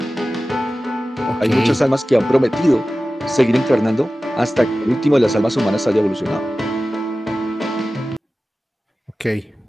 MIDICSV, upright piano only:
0, 0, Header, 1, 2, 480
1, 0, Start_track
1, 0, Key_signature, 0, "minor"
1, 0, Tempo, 677201
1, 353, Time_signature, 6, 3, 24, 8
1, 5788, End_track
2, 0, Start_track
2, 0, Title_t, "Upright piano"
2, 0, Program_c, 0, 0
2, 118, Note_on_c, 0, 59, 67
2, 119, Note_on_c, 0, 68, 87
2, 120, Note_on_c, 0, 64, 65
2, 299, Note_off_c, 0, 59, 0
2, 300, Note_off_c, 0, 64, 0
2, 300, Note_off_c, 0, 68, 0
2, 350, Note_on_c, 0, 60, 86
2, 351, Note_on_c, 0, 59, 92
2, 353, Note_on_c, 0, 69, 104
2, 535, Note_off_c, 0, 60, 0
2, 536, Note_off_c, 0, 59, 0
2, 537, Note_off_c, 0, 69, 0
2, 594, Note_on_c, 0, 59, 72
2, 597, Note_on_c, 0, 60, 61
2, 599, Note_on_c, 0, 69, 76
2, 777, Note_off_c, 0, 59, 0
2, 779, Note_off_c, 0, 60, 0
2, 780, Note_off_c, 0, 69, 0
2, 832, Note_on_c, 0, 59, 76
2, 836, Note_on_c, 0, 60, 66
2, 838, Note_on_c, 0, 69, 91
2, 1016, Note_off_c, 0, 59, 0
2, 1018, Note_off_c, 0, 60, 0
2, 1019, Note_off_c, 0, 69, 0
2, 1072, Note_on_c, 0, 59, 94
2, 1075, Note_on_c, 0, 60, 83
2, 1077, Note_on_c, 0, 69, 107
2, 1256, Note_off_c, 0, 59, 0
2, 1258, Note_off_c, 0, 60, 0
2, 1259, Note_off_c, 0, 69, 0
2, 1307, Note_on_c, 0, 60, 72
2, 1311, Note_on_c, 0, 69, 73
2, 1494, Note_off_c, 0, 60, 0
2, 1495, Note_off_c, 0, 69, 0
2, 1549, Note_on_c, 0, 59, 74
2, 1558, Note_on_c, 0, 60, 70
2, 1558, Note_on_c, 0, 69, 86
2, 1735, Note_off_c, 0, 59, 0
2, 1739, Note_off_c, 0, 60, 0
2, 1739, Note_off_c, 0, 69, 0
2, 1792, Note_on_c, 0, 53, 97
2, 1792, Note_on_c, 0, 62, 90
2, 1794, Note_on_c, 0, 64, 108
2, 1976, Note_off_c, 0, 53, 0
2, 1976, Note_off_c, 0, 62, 0
2, 1977, Note_off_c, 0, 64, 0
2, 2033, Note_on_c, 0, 53, 65
2, 2036, Note_on_c, 0, 62, 68
2, 2038, Note_on_c, 0, 64, 78
2, 2216, Note_off_c, 0, 53, 0
2, 2218, Note_off_c, 0, 62, 0
2, 2219, Note_off_c, 0, 64, 0
2, 2269, Note_on_c, 0, 53, 76
2, 2270, Note_on_c, 0, 62, 79
2, 2275, Note_on_c, 0, 64, 81
2, 2455, Note_off_c, 0, 53, 0
2, 2455, Note_off_c, 0, 62, 0
2, 2457, Note_off_c, 0, 64, 0
2, 2505, Note_on_c, 0, 62, 91
2, 2506, Note_on_c, 0, 53, 101
2, 2510, Note_on_c, 0, 64, 105
2, 2692, Note_off_c, 0, 62, 0
2, 2693, Note_off_c, 0, 53, 0
2, 2695, Note_off_c, 0, 64, 0
2, 2743, Note_on_c, 0, 62, 68
2, 2748, Note_on_c, 0, 64, 78
2, 2931, Note_off_c, 0, 62, 0
2, 2934, Note_off_c, 0, 64, 0
2, 2992, Note_on_c, 0, 53, 72
2, 2992, Note_on_c, 0, 62, 77
2, 2995, Note_on_c, 0, 64, 88
2, 3176, Note_off_c, 0, 53, 0
2, 3176, Note_off_c, 0, 62, 0
2, 3177, Note_off_c, 0, 64, 0
2, 3235, Note_on_c, 0, 57, 91
2, 3237, Note_on_c, 0, 52, 92
2, 3238, Note_on_c, 0, 64, 110
2, 3243, Note_on_c, 0, 60, 91
2, 3417, Note_off_c, 0, 57, 0
2, 3418, Note_off_c, 0, 52, 0
2, 3419, Note_off_c, 0, 64, 0
2, 3421, Note_off_c, 0, 60, 0
2, 3465, Note_on_c, 0, 52, 65
2, 3466, Note_on_c, 0, 60, 67
2, 3467, Note_on_c, 0, 57, 67
2, 3471, Note_on_c, 0, 64, 78
2, 3652, Note_off_c, 0, 52, 0
2, 3652, Note_off_c, 0, 60, 0
2, 3653, Note_off_c, 0, 57, 0
2, 3655, Note_off_c, 0, 64, 0
2, 3713, Note_on_c, 0, 52, 85
2, 3713, Note_on_c, 0, 57, 77
2, 3714, Note_on_c, 0, 60, 71
2, 3719, Note_on_c, 0, 64, 85
2, 3896, Note_off_c, 0, 52, 0
2, 3896, Note_off_c, 0, 57, 0
2, 3896, Note_off_c, 0, 60, 0
2, 3899, Note_off_c, 0, 64, 0
2, 3949, Note_on_c, 0, 56, 91
2, 3951, Note_on_c, 0, 62, 89
2, 3953, Note_on_c, 0, 64, 100
2, 4134, Note_off_c, 0, 56, 0
2, 4135, Note_off_c, 0, 62, 0
2, 4136, Note_off_c, 0, 64, 0
2, 4186, Note_on_c, 0, 62, 70
2, 4191, Note_on_c, 0, 64, 74
2, 4373, Note_off_c, 0, 62, 0
2, 4375, Note_off_c, 0, 64, 0
2, 4432, Note_on_c, 0, 56, 78
2, 4436, Note_on_c, 0, 62, 71
2, 4438, Note_on_c, 0, 64, 87
2, 4616, Note_off_c, 0, 56, 0
2, 4618, Note_off_c, 0, 62, 0
2, 4618, Note_off_c, 0, 64, 0
2, 4666, Note_on_c, 0, 57, 98
2, 4668, Note_on_c, 0, 60, 87
2, 4672, Note_on_c, 0, 64, 111
2, 4852, Note_off_c, 0, 57, 0
2, 4854, Note_off_c, 0, 60, 0
2, 4856, Note_off_c, 0, 64, 0
2, 4909, Note_on_c, 0, 57, 70
2, 4909, Note_on_c, 0, 60, 61
2, 4912, Note_on_c, 0, 64, 78
2, 5094, Note_off_c, 0, 57, 0
2, 5094, Note_off_c, 0, 60, 0
2, 5095, Note_off_c, 0, 64, 0
2, 5148, Note_on_c, 0, 57, 80
2, 5149, Note_on_c, 0, 60, 72
2, 5151, Note_on_c, 0, 64, 92
2, 5333, Note_off_c, 0, 57, 0
2, 5334, Note_off_c, 0, 60, 0
2, 5335, Note_off_c, 0, 64, 0
2, 5387, Note_on_c, 0, 57, 100
2, 5389, Note_on_c, 0, 60, 82
2, 5390, Note_on_c, 0, 64, 106
2, 5573, Note_off_c, 0, 57, 0
2, 5574, Note_off_c, 0, 60, 0
2, 5575, Note_off_c, 0, 64, 0
2, 5634, Note_on_c, 0, 60, 67
2, 5639, Note_on_c, 0, 64, 69
2, 5788, Note_off_c, 0, 60, 0
2, 5788, Note_off_c, 0, 64, 0
2, 5788, End_track
0, 0, End_of_file